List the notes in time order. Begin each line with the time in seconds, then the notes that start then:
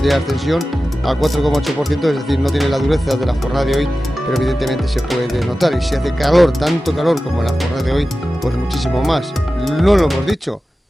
Already playing: E2 E3 B3 C#4 F#4 G#4 B4 C#5
0.10 E4, snare
0.30 E2 G#4, cross-stick, closed hi-hat, mid tom
0.41 E2 C#4
0.61 C#4, cross-stick, closed hi-hat
0.73 E2 G#3 A3 C#4, kick
0.92 B1 E4, closed hi-hat
1.04 G#4, cross-stick
1.23 C#4, closed hi-hat
1.25 closed hi-hat
1.27 closed hi-hat
1.29 closed hi-hat
1.30 closed hi-hat
1.32 closed hi-hat
1.34 C#4, cross-stick, closed hi-hat
1.55 C#4, closed hi-hat
1.66 E4, snare
1.86 E2 G#4, closed hi-hat
1.98 C#4
2.17 C#4, cross-stick
2.29 E2 C#4
2.48 E4, closed hi-hat
2.60 G#4, cross-stick, snare
2.80 E2 C#4, kick
2.91 E2 C#4, cross-stick
3.11 C#4, closed hi-hat, mid tom
3.23 D2 C#3 D3 D4 E4 F#4, kick
3.42 A1 F#4, cross-stick, closed hi-hat
3.54 C#4 C#5
3.73 C#4, cross-stick, closed hi-hat
3.85 C#4
4.05 D4, closed hi-hat
4.17 F#4 D5
4.36 D2 C#4, kick, closed hi-hat, mid tom
4.48 C#4, cross-stick
4.67 C#4, closed hi-hat
4.79 A4, kick
4.98 A4, closed hi-hat
5.04 cross-stick
5.10 A4, snare
5.30 A1 D5, kick, cross-stick, closed hi-hat, mid tom
5.33 kick
5.36 kick
5.39 F#2 A4, kick, snare, mid tom
5.61 F#5, closed hi-hat, mid tom
5.73 E2 E3 B3 C#4 F#4 G#4 E5 G#5, kick
5.92 B1 G#4, cross-stick, closed hi-hat
6.04 E4
6.23 G#4, closed hi-hat
6.35 C#4, cross-stick
6.55 C#4, closed hi-hat
6.67 G#4, cross-stick, snare
6.86 E2 E4, closed hi-hat
6.98 G#4 E5
7.17 C#4, cross-stick, closed hi-hat
7.29 E2 C#4 C#5
7.48 G#4, cross-stick, closed hi-hat
7.60 E4, snare
7.80 E2 G#4, kick, closed hi-hat
7.92 E2 C#4, cross-stick
8.11 C#4, closed hi-hat, mid tom
8.23 E2 G#4, cross-stick
8.42 B1 E4, closed hi-hat
8.54 G#4
8.73 C#4, cross-stick, closed hi-hat
8.85 C#4 E5
9.05 G#4, cross-stick, closed hi-hat
9.17 E4
9.36 E2 G#4 D#5, kick, closed hi-hat, mid tom
9.48 C#4, cross-stick
9.67 C#4, closed hi-hat
9.79 E2 G#4, kick, cross-stick
9.84 cross-stick
9.89 cross-stick
9.94 cross-stick
9.98 E4 C#5, cross-stick, closed hi-hat
10.01 cross-stick
10.04 cross-stick
10.07 G#4 C#5, cross-stick, snare
10.30 E2 C#4, cross-stick, closed hi-hat, mid tom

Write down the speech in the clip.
de ascensión a 4,8%, es decir, no tiene la dureza de la jornada de hoy, pero evidentemente se puede notar. Y si hace calor, tanto calor como en la jornada de hoy, pues muchísimo más. No lo hemos dicho,